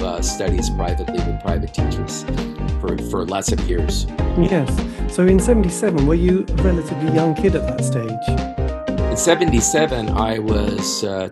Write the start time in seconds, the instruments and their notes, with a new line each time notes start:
Already playing: grand piano D#3 G#3 C4 G4
0.00 clean electric guitar A#3
0.17 analog synth bass G#1, string section G#3 C4 D#4 G4, muted clean electric guitar stroke
0.28 grand piano G5, closed hi-hat
0.48 analog synth bass G#1, clean electric guitar G#3, kick, closed hi-hat
0.58 analog synth bass G1, clean electric guitar A#3, grand piano G#5, closed hi-hat
0.79 grand piano G5
0.88 muted clean electric guitar stroke, kick, closed hi-hat
1.08 clean electric guitar A#3, grand piano F5, closed hi-hat
1.18 analog synth bass G#1, grand piano F5, snare, clap, closed hi-hat
1.48 analog synth bass F1, clean electric guitar G#3, kick, closed hi-hat
1.67 closed hi-hat
1.78 analog synth bass G1, grand piano D#3 A#3 D4 F#4, string section A#3 D4 D#4 G4, clean electric guitar D#4, kick, closed hi-hat
1.87 grand piano G4
2.08 string section A#3 D4 D#4 G4, muted clean electric guitar stroke, closed hi-hat
2.28 analog synth bass F1, clean electric guitar C4, closed hi-hat
2.38 analog synth bass G1, clean electric guitar A#3, snare, clap, closed hi-hat
2.58 analog synth bass G1, string section A#3 D4 D#4 G4, muted clean electric guitar stroke
2.68 kick, closed hi-hat
2.88 analog synth bass A#1, clean electric guitar G3, closed hi-hat
2.98 analog synth bass A#1, clean electric guitar A#3, closed hi-hat
3.28 muted clean electric guitar stroke, closed hi-hat
3.48 clean electric guitar A#3, kick, closed hi-hat
3.58 analog synth bass G1, snare, clap, closed hi-hat
3.78 string section A#3 D4 D#4 G4, kick
3.89 analog synth bass G1, clean electric guitar G3, closed hi-hat
4.08 string section A#3 D4 D#4 G4, closed hi-hat
4.18 analog synth bass F1, grand piano F3 C4 D#4 G#4, string section C4 D#4 F4 G#4, clean electric guitar D#4, kick, closed hi-hat
4.48 string section C4 D#4 F4 G#4, muted clean electric guitar stroke, snare, closed hi-hat
4.68 analog synth bass F1, clean electric guitar C4, kick, closed hi-hat
4.78 analog synth bass G1, clean electric guitar A#3, snare, clap, closed hi-hat
4.98 analog synth bass G1, string section C4 D#4 F4 G#4, muted clean electric guitar stroke
5.09 closed hi-hat
5.28 analog synth bass G#1, clean electric guitar G#3, kick, closed hi-hat
5.38 analog synth bass A#1, grand piano F3 A#3 D4 G#4, clean electric guitar A#3, closed hi-hat
5.69 muted clean electric guitar stroke, closed hi-hat
5.88 clean electric guitar A#3, closed hi-hat
5.98 analog synth bass G#1, snare, clap, closed hi-hat
6.18 analog synth bass A#1
6.28 clean electric guitar G#3, closed hi-hat
6.48 analog synth bass G#1, closed hi-hat
6.58 analog synth bass C2, grand piano D3 C4 A#4, string section C4 D4 D#4 A#4, clean electric guitar C4, kick, closed hi-hat, crash
6.64 grand piano D#3
6.88 analog synth bass C3, string section C4 D4 D#4 A#4, soft synth lead G5, muted clean electric guitar stroke, closed hi-hat
7.08 analog synth bass C3, clean electric guitar A#3, closed hi-hat
7.18 snare, clap, closed hi-hat
7.37 analog synth bass C2, clean electric guitar A#3, string section C4 D4 D#4 A#4
7.48 analog synth bass C2, soft synth lead D#5, muted clean electric guitar stroke, kick, open hi-hat
7.68 clean electric guitar C4, closed hi-hat
7.78 analog synth bass C3, clean electric guitar A#3, soft synth lead D5, closed hi-hat
8.08 analog synth bass C3, soft synth lead F5, muted clean electric guitar stroke, closed hi-hat
8.28 analog synth bass C3, clean electric guitar A#3, kick, closed hi-hat
8.38 clean electric guitar C4, snare, clap, closed hi-hat
8.58 analog synth bass C3, string section C4 D4 D#4 A#4, kick
8.68 soft synth lead D#5, muted clean electric guitar stroke, closed hi-hat
8.87 analog synth bass G1, string section C4 D4 D#4 A#4, clean electric guitar C4, closed hi-hat
8.97 analog synth bass G#1, grand piano G#3 C4 G4 A#4, clean electric guitar G#3, string section C4 G4 G#4 A#4, soft synth lead D#5, kick, closed hi-hat
9.28 string section C4 G4 G#4 A#4, soft synth lead G5, muted clean electric guitar stroke, closed hi-hat
9.48 analog synth bass A#1, clean electric guitar A#3, kick, closed hi-hat
9.58 snare, clap, closed hi-hat
9.77 clean electric guitar A#3, string section C4 G4 G#4 A#4
9.88 analog synth bass G#1, muted clean electric guitar stroke, open hi-hat
10.08 analog synth bass G#1, clean electric guitar C4, kick, closed hi-hat
10.18 clean electric guitar A#3, closed hi-hat
10.48 analog synth bass A#1, grand piano G#3 C4 G4 A#4, muted clean electric guitar stroke, kick, closed hi-hat
10.68 clean electric guitar A#3, closed hi-hat
10.78 clean electric guitar C4, grand piano C6, snare, clap, closed hi-hat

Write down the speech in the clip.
uh, studies privately with private teachers for for lots of years. Yeah. Yes. So in 77, were you a relatively young kid at that stage? In 77, I was uh,